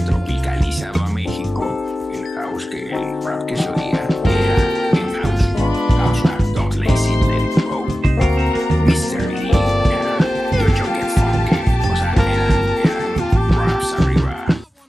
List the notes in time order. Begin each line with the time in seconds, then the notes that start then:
Already playing: F2 C4 D4 F4 A4
0.11 kick, cross-stick, closed hi-hat
0.28 C2, closed hi-hat, muted conga
0.44 closed hi-hat, muted conga
0.61 D2, kick, closed hi-hat
0.78 closed hi-hat, high conga
0.94 F2, cross-stick, closed hi-hat, high conga
1.11 muted conga
1.25 C4 D4 F4 A4, closed hi-hat, low conga
1.29 cross-stick
1.44 G1, closed hi-hat
1.57 B3 D#4 G4
1.62 C4 A4
2.26 A6
2.90 D3 C4 D#4
2.94 F#4 A4
3.25 D#5
3.58 D#5 F#5 G5, snare
3.75 D5 A5, snare
3.93 A4 C5, snare
4.09 F#4 A4, snare
4.23 G1 A#3 C4 G4 A#4 G5, kick, crash, muted conga, low conga
4.27 F4 G#4
4.35 A5
4.42 closed hi-hat, muted conga
4.57 A6, kick, closed hi-hat, high conga
4.75 closed hi-hat
4.91 A4, snare, muted conga
5.08 closed hi-hat
5.24 G1 F4, closed hi-hat, high conga, low conga
5.41 kick, snare, closed hi-hat
5.55 G#1 G#3 B3 D4 B4 B5, closed hi-hat, muted conga
5.59 D4 F4
5.75 closed hi-hat
5.89 A#1, kick, closed hi-hat
6.06 closed hi-hat, high conga
6.24 snare, muted conga, high conga
6.39 G#1, kick, closed hi-hat
6.56 G1, snare, closed hi-hat, low conga
6.73 closed hi-hat
6.86 A1 A3 C4 D#4 C5 C6, kick, closed hi-hat, muted conga, low conga
6.91 G4
7.06 closed hi-hat
7.21 kick, closed hi-hat, high conga
7.39 closed hi-hat
7.56 snare, muted conga
7.71 closed hi-hat, muted conga
7.88 muted fingered electric bass stroke, closed hi-hat, high conga, low conga
8.04 C2 D#4 C5, kick, closed hi-hat
8.17 A#3 C4 F#4 A#4 A#5 C7, closed hi-hat, muted conga
8.21 D2 D4 A#4, kick
8.37 C4 A4, closed hi-hat
8.53 A#3 F#4, muted fingered electric bass stroke, closed hi-hat
8.70 D#2 F#3 D4, closed hi-hat, high conga
8.87 A6, snare, muted conga, high conga
9.01 A#3 A#4, closed hi-hat, muted conga
9.09 C4 C5
9.18 D4 D5, snare, closed hi-hat, low conga
9.28 D#4 D#5
9.35 F#4 F#5, closed hi-hat
9.43 G4 G5
9.49 G1 A#3 C4 G4 A5, kick, closed hi-hat, muted conga, low conga
9.53 F4 A4 D5
9.69 closed hi-hat, muted conga
9.85 kick, closed hi-hat, high conga
10.02 closed hi-hat
10.19 C5, snare, muted conga
10.35 closed hi-hat, muted conga
10.52 G1 A4 C7, closed hi-hat, high conga, low conga
10.67 kick, snare, closed hi-hat
10.84 F4, closed hi-hat
11.02 muted fingered electric bass stroke, closed hi-hat
11.17 A1, kick, closed hi-hat
11.33 closed hi-hat, high conga
11.52 snare, muted conga, high conga
11.66 A#1, kick, closed hi-hat, muted conga
11.83 F1 A6, closed hi-hat, low conga
12.00 closed hi-hat
12.13 G1 A#3 C4 F4, kick, closed hi-hat, muted conga, low conga
12.18 A#4 A5
12.33 closed hi-hat
12.50 kick, closed hi-hat, high conga
12.67 closed hi-hat
12.83 A4 C7, snare
13.00 closed hi-hat, muted conga
13.16 F4, muted fingered electric bass stroke, closed hi-hat, high conga, low conga
13.32 A1, kick, closed hi-hat
13.37 G4
13.48 kick, snare, muted conga
13.65 snare, muted conga
13.83 muted fingered electric bass stroke
13.98 C2, snare, high conga
14.16 snare, muted conga, high conga
14.31 muted conga
14.48 snare, low conga